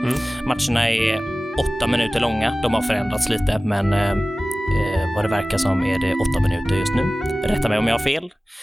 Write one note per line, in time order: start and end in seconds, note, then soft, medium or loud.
0.00 0.30 B3 medium
0.00 0.70 D5 medium
0.14 0.35 B1 medium
0.41 0.87 D4 medium
0.56 0.67 F#1 medium
0.71 0.81 G1 medium
0.98 1.20 G1 medium
0.98 1.21 E4 medium
0.98 1.56 D5 medium
1.26 1.37 F#1 medium
1.26 1.49 F#4 medium
1.54 1.66 D2 medium
1.54 1.77 G4 medium
1.54 2.13 A5 medium
1.83 1.94 F#1 medium
1.83 2.29 D4 medium
2.11 2.77 D2 medium
2.11 2.71 G5 medium
2.40 2.63 D4 medium
2.68 3.14 B3 medium
2.68 3.54 F#5 medium
2.97 3.19 B1 medium
3.25 3.70 D4 medium
3.39 3.50 F#1 medium
3.53 3.64 G1 medium
3.81 4.04 G1 medium
3.81 4.04 E4 medium
3.81 4.40 E5 loud
4.10 4.21 F#1 medium
4.10 4.33 F#4 medium
4.38 4.49 E2 medium
4.38 4.61 G4 medium
4.38 4.97 B5 loud
4.67 4.78 F#1 medium
4.67 5.12 E4 medium
4.95 5.60 E2 medium
4.95 5.25 A5 loud
5.23 5.46 E4 medium
5.23 5.82 E5 medium
5.52 5.97 C4 medium
5.80 6.02 D2 medium
5.80 6.38 B5 loud
6.08 6.54 E4 medium
6.23 6.33 F#1 medium
6.37 6.48 G1 loud
6.37 6.64 A5 medium
6.65 6.87 G1 loud
6.65 6.88 E4 medium
6.65 7.23 B4 loud
6.93 7.04 F#1 medium
6.93 7.16 F#4 medium
7.22 7.33 D2 medium
7.22 7.44 G4 medium
7.22 7.78 F#5 medium
7.50 7.61 F#1 medium
7.50 7.95 D4 medium
7.79 8.08 D2 medium
7.79 8.08 F#5 medium